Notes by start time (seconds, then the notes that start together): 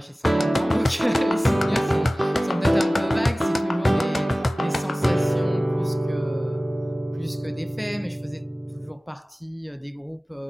0.24 D3 F#3 A3 D4 E4, cajon bass, cajon slap
0.40 cajon slap, clap
0.55 F#3 A3 D4 E4, cajon slap, clap
0.70 A3 D4 E4, cajon bass, clap
0.85 muted nylon-string guitar stroke, cajon bass, clap
0.99 A3 D4 E4, clap
1.15 A3 D4 E4, cajon slap, clap
1.30 cajon slap, clap
1.45 G2 B2 D3 G3 B3 G4, cajon bass
1.61 clap
1.74 D3 G3 B3 G4, cajon slap, clap
1.89 D3 G3 B3 G4, cajon bass, clap
2.04 muted nylon-string guitar stroke, cajon bass, clap
2.19 D3 G3 B3 G4
2.34 D3 G3 B3 G4, cajon slap, clap
2.50 cajon slap, clap
2.65 C3 E3 G3 D4 E4, cajon bass
2.80 G3 D4 E4, clap
2.95 E3 G3 D4 E4, cajon slap, clap
3.10 G3 D4 E4, cajon bass, clap
3.25 muted nylon-string guitar stroke, cajon bass, clap
3.40 G3 D4 E4, clap
3.55 cajon slap, clap
3.70 cajon slap, clap
3.84 G2 B2 D3 G3 B3 G4, cajon bass
4.00 D3 G3 B3 G4, clap
4.14 D3 G3 B3 G4, cajon slap, clap
4.29 D3 G3 B3 G4, cajon bass, clap
4.44 muted nylon-string guitar stroke, cajon bass, clap
4.59 D3 G3 B3 G4, clap
4.74 cajon slap, clap
4.90 clap
5.01 G2 B2 D3 G3 B3 G4, cajon bass, clap